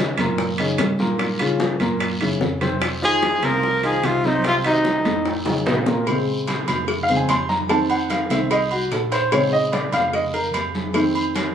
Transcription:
Already playing: D#2 C#3 C#4 D#4
0.18 F#2 A#2 A#3 A#4, high bongo, low conga, high timbale, short guiro
0.38 high bongo, high conga, long guiro
0.58 C#3 C#4 D#4, high conga, high timbale
0.78 G2, high bongo, low bongo, high conga, high timbale, low timbale, short guiro
0.99 A#2 A#3 A#4, high bongo, high conga, short guiro
1.19 A#2 A#3 A#4, high bongo, high conga, high timbale, long guiro
1.39 C#3 C#4 F4, high bongo, high conga, high timbale
1.60 high bongo, high conga, short guiro
1.80 F#2 A#2 A#3 A#4, high bongo, high conga, high timbale, short guiro
2.00 high bongo, high conga, high timbale, long guiro
2.21 F#2 C#3 C#4 E4, high conga, high timbale
2.41 F2, high bongo, low bongo, high conga, short guiro
2.61 C3 C4 C5, high bongo, high conga, high timbale, short guiro
2.82 high bongo, high conga, high timbale, long guiro
3.02 D#3 F3 D#4 F4 G#4, high bongo, high conga
3.23 high bongo, high conga, high timbale, short guiro
3.42 C2 C3 F3 C4 A#4 C5, high bongo, low conga, high timbale, short guiro
3.63 high bongo, high conga, long guiro
3.83 D#3 F3 D#4 F4 G#4, high conga, high timbale
4.03 C2 C3 F4, high bongo, low bongo, high conga, high timbale, short guiro
4.24 C3 C4 D#4 C5, high bongo, high conga, short guiro
4.44 C3 C4 F4 C5, high bongo, high conga, high timbale, long guiro
4.64 C3 D#3 D#4 F#4, high bongo, high conga, high timbale
4.85 high bongo, high conga, short guiro
5.05 F2 A2 A3 A4, high bongo, high conga, high timbale, short guiro
5.25 high bongo, high conga, high timbale, long guiro
5.45 C#3 C#4 D#4, high bongo, high conga, high timbale
5.66 A#1, low conga, low timbale, short guiro
5.86 A#2 A#3 A#4, low bongo, low conga, low timbale, short guiro
6.07 C#3 G#3 C4, cowbell, high conga, low agogo, long guiro
6.28 high conga
6.47 cowbell, high conga, low agogo, short guiro
6.68 F2, cowbell, low conga, low agogo, short guiro
6.88 cowbell, high conga, long guiro
7.03 F5
7.09 C#3 G#3 C4, low agogo
7.16 G#5
7.29 F2 C6, cowbell, high conga, low timbale, low agogo, short guiro
7.49 A#5, high conga, short guiro
7.69 D#3 A3 C4 A5, cowbell, high conga, low agogo, long guiro
7.90 F#5, high conga, low agogo
8.10 F5, cowbell, high conga, low agogo, short guiro
8.30 C2 D#3 A3 C4 E5, cowbell, high conga, low agogo, short guiro
8.51 D#5, cowbell, high conga, low agogo, long guiro
8.71 F#4, high conga, low agogo
8.91 A#1 A4, cowbell, high conga, low timbale, short guiro
9.12 C5, cowbell, low agogo, short guiro
9.32 C#3 G#3 C4 C#5, cowbell, high conga, low agogo, long guiro
9.53 D#5, high conga
9.72 D5, cowbell, high conga, low agogo, short guiro
9.92 F2 F5, cowbell, low conga, low agogo, short guiro
10.13 D#5, cowbell, high conga, long guiro
10.34 A#4, high conga, low agogo
10.54 F2, cowbell, high conga, low timbale, low agogo, short guiro
10.75 high conga, short guiro
10.94 D#3 A3 C4, cowbell, high conga, low agogo, long guiro
11.15 high conga, low agogo
11.35 cowbell, high conga, low agogo, short guiro

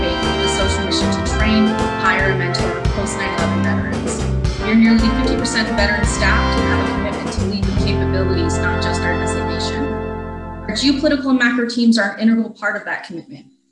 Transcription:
Already playing: C3 G3 A#3 D4 E4 G4 A#4 C5 G5
0.09 G1
0.22 D2, kick, snare, hi-hat pedal, ride
0.48 ride
0.61 E2, kick, ride
0.88 G3 A#3 C4 E4 G4 A#4 E5
1.01 G2, kick, snare, hi-hat pedal, ride
1.15 E2
1.26 C2 C4 F4 G4 C5 E5 G5, snare, ride
1.40 F2 C3 F3 A3 F4, kick, ride
1.65 C3 F3 A3 F4 C5 E5 A5, snare
1.78 A2, kick, snare, hi-hat pedal, ride
2.05 muted upright bass stroke, ride
2.19 C3 E4 G4 A4 C5 G5, kick, ride
2.44 A3 C4 F4
2.49 C4 A4 E5 F5
2.59 A#2, kick, snare, hi-hat pedal, ride
2.81 D#3 A#4, crash
2.85 G3 A3 C4 D#4 G4 C5, kick
2.98 A2 G3 D#4
3.25 muted upright bass stroke
3.38 G2, kick, snare, hi-hat pedal, ride
3.64 ride
3.79 D2 C3 F#3 D4
3.92 snare
4.06 snare
4.18 C2, snare, hi-hat pedal
4.44 kick, crash
4.58 G1 A#2 D3 G3 A#3 D4 G4, kick
4.84 D3 F3 A3 A#3 D4 A#4, ride
4.98 A1 D3 F3 A#3 C4 F4 A4 C5, kick, hi-hat pedal, ride
5.24 A#3 C4 D4 F4 A4, ride
5.38 A#1 D3 F3 A3 A#3 D4 A#4, kick, ride
5.51 snare
5.63 D3 F3 A#3 D4 A4 A#4, snare
5.78 D2, kick, hi-hat pedal, ride
6.03 E3 G3 A#3 C4 E4 G4 C5, kick, crash
6.16 C2
6.56 F2 A#3 C4 D4 E4 G4, kick, hi-hat pedal, ride
6.71 snare
6.83 muted upright bass stroke, snare
6.96 E2
7.11 snare
7.25 snare
7.37 G2, snare, hi-hat pedal
7.63 kick, crash
7.71 F2 C3
7.75 F1 C3 E3 A3 F4 C5 E5 A5, kick, crash
7.80 G4 A4

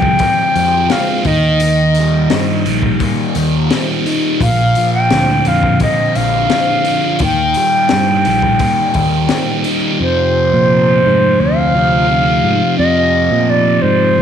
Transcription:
Already playing: C2 F3 G#3 G5
0.02 kick
0.19 C4, kick, open hi-hat
0.54 F2 F3, open hi-hat
0.90 G#3 F5, snare, open hi-hat
1.25 D#2 D#3 D#5, kick, open hi-hat
1.60 D#3, open hi-hat
1.95 G3, open hi-hat
2.30 G2 D#3, snare, open hi-hat
2.66 A#1 G3, open hi-hat
2.82 kick
3.00 A#3, kick, open hi-hat
3.35 D#2 D#3, open hi-hat
3.71 G3, snare, open hi-hat
4.06 D#4, open hi-hat
4.40 A#1 A#2 F5, kick, open hi-hat
4.75 F3, open hi-hat
4.94 G5
5.11 D2 D3, snare, open hi-hat
5.45 F2 F3 F5, open hi-hat
5.63 kick
5.80 C4 D#5, kick, open hi-hat
6.15 A#1 D3 F5, open hi-hat
6.50 F3, snare, open hi-hat
6.85 D4, open hi-hat
7.19 D#2 D#3, kick, open hi-hat
7.24 G5
7.54 G3, open hi-hat
7.89 G2 D#3, snare, open hi-hat
8.25 A#1 G3, open hi-hat
8.42 kick
8.59 A#3, kick, open hi-hat
8.94 D#2 D#3, kick, open hi-hat
9.29 G3, snare, open hi-hat
9.64 D#4, open hi-hat
9.99 F2 C3 F3 C5
10.53 A#2
11.06 G#2
11.40 D2 F5
11.75 F2 C3 F3
12.08 F2 C3 F3
12.44 G#2
12.78 F2 C3 F3 D#5
13.31 A#2
13.50 D5
13.82 G#2 C5
14.18 D2

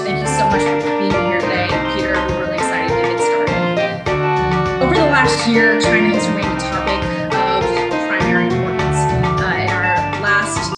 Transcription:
Already playing: A3 F#4
0.06 D2 F#5
0.22 C4 D4 F#4 D5
0.26 C4 A4
0.37 A5
0.50 G1 F3 A#3 D4 G4 A#4 D5, kick, muted conga, maracas
0.55 D4
0.66 F5, cross-stick, low agogo, maracas
0.79 G4, closed hi-hat, maracas
0.83 A#3 D4 A#4
0.96 maracas
1.10 G2 F4 A#4 D5, kick, cross-stick, high conga, low agogo, maracas
1.26 A#5, maracas
1.39 A#3 D4 D#4 G4 A#4 C5, closed hi-hat, muted conga, high conga, maracas
1.44 D#4
1.56 G2, maracas
1.69 C2 G3 C4 D#4 G4 C5, kick, cross-stick, muted conga, low agogo, maracas
1.85 C6, maracas
1.99 C2 D#4 C5, closed hi-hat, muted conga, maracas
2.03 C4
2.15 C6, cross-stick, low agogo
2.28 C5, kick, high conga, maracas
2.44 F2 D#5, maracas
2.57 C4 D#4 G4 A4, cross-stick, closed hi-hat, low agogo, maracas
2.74 G5, maracas
2.87 A#1 F3 A#3 C4 F4 A#4 C5, kick, muted conga, maracas
2.91 F4
3.04 F5, cross-stick, low agogo, maracas
3.17 A#3 C4 D4 F4 A#4, closed hi-hat, maracas
3.33 maracas
3.47 A#2 F4 C5, kick, cross-stick, high conga, low agogo, maracas
3.62 C6, maracas
3.77 A#3 C4 F4 G4 C5 D#5, closed hi-hat, muted conga, maracas
3.91 C2, maracas
4.06 D2 A3 D4 F#4 D5, kick, cross-stick, muted conga, low agogo, maracas
4.10 F#4
4.22 A5, maracas
4.36 D2 F#4 D5, closed hi-hat, muted conga, high conga, maracas
4.41 D4
4.51 D6, cross-stick, low agogo
4.65 D5, kick, high conga, maracas
4.80 D2 F#5, maracas
4.95 C4 D4 F#4 A4 D5, cross-stick, closed hi-hat, low agogo, maracas
5.11 A5, maracas
5.24 G1 F3 A#3 D4 G4 A#4, kick, muted conga, maracas
5.40 F5, cross-stick, low agogo, maracas
5.53 D4 A#4, closed hi-hat, maracas
5.57 A#3 D4
5.71 maracas
5.83 G2 F4 A#4 D5, kick, cross-stick, high conga, low agogo, maracas
6.00 A#5, maracas
6.13 A#3 D4 D#4 G4 A#4 C5, closed hi-hat, muted conga, high conga, maracas
6.28 B1, maracas
6.43 C2 G3 C4 D#4 G4 C5, kick, cross-stick, low agogo, maracas
6.58 G5, maracas
6.72 C2 C4 D#4 G4 C5, closed hi-hat, muted conga, maracas
6.87 C6, cross-stick, low agogo
7.02 C5, kick, high conga, maracas
7.18 C2 D#5, maracas
7.30 C4 G4 A4 C5, muted clean electric guitar stroke, cross-stick, closed hi-hat, low agogo, maracas
7.47 G5, maracas
7.60 A#1 F3 A#3 C4 F4 A#4 C5, kick, maracas
7.76 F5, cross-stick, low agogo, maracas
7.89 A#3 D#4 F4 C5, muted clean electric guitar stroke, closed hi-hat, maracas
7.93 D#4
8.06 maracas
8.19 A#2 A#3 F4 C5, kick, cross-stick, high conga, low agogo, maracas
8.35 C6, maracas
8.47 A#3 C4 F4 F#4 C5, closed hi-hat, low conga, maracas
8.52 A3
8.64 C2, maracas
8.77 D2 A3 D4 F#4 D5, kick, cross-stick, muted conga, low agogo, maracas
8.94 A5
9.07 D2 D4 F#4 D5, closed hi-hat, muted conga, high conga, low conga, maracas
9.23 D6, cross-stick, low agogo, maracas
9.37 D5, kick, high conga, maracas
9.52 G#1 F#5, maracas
9.66 D4 F#4 A4, cross-stick, closed hi-hat, low agogo, maracas
9.83 A5, maracas
9.95 G1 F3 A#3 D4 G4, kick, closed hi-hat, muted conga, maracas
10.13 cross-stick, low agogo
10.26 A#3 D4 G4, closed hi-hat, maracas
10.42 E4, closed hi-hat
10.56 G1 F4, kick, cross-stick, closed hi-hat, high conga, low agogo, maracas

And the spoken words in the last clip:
thank you so much for being here today. Peter, we're really excited to get started. Over the last year, China has remained a topic of primary importance. Uh, in our last